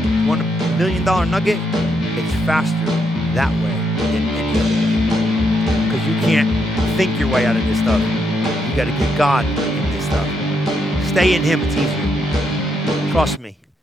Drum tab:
CC |x---x---x---x---|x---x---x---x---|x---x---x---x---|x---x---x---x---|
SD |----o-------o---|----o-------o---|o---o---o---o---|o---o---o---o---|
BD |o-----o-o-------|o-------o-------|o--o--o-o-----o-|o--o--o-o-----o-|

CC |x---x---x---x---|x---x---x---x---|
SD |o---o---o---o---|o---o---o---o---|
BD |o--o--o-o-----o-|o--o--o-o-----o-|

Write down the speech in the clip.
You want a million dollar nugget? It's faster that way than any other way. Because you can't think your way out of this stuff. You got to get God in this stuff. Stay in Him, it's easier. Trust me.